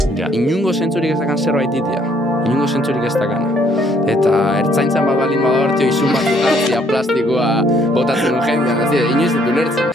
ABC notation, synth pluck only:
X:1
M:4/4
L:1/8
Q:1/4=145
K:Bb
V:1 name="Synth pluck"
z A B6 | z6 z c | z d e6 | z6 f e |
z A B6 | z6 z c |]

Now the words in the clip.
Ja. Inungo zentzurik ez dakan zerbait itia. Inungo zentzurik ez dakana. Eta ertzaintzan bat balin bada hor, tio, izun batzu jartzia plastikoa botatzen du jendean. Da, zide, inoiz dut ulertzen.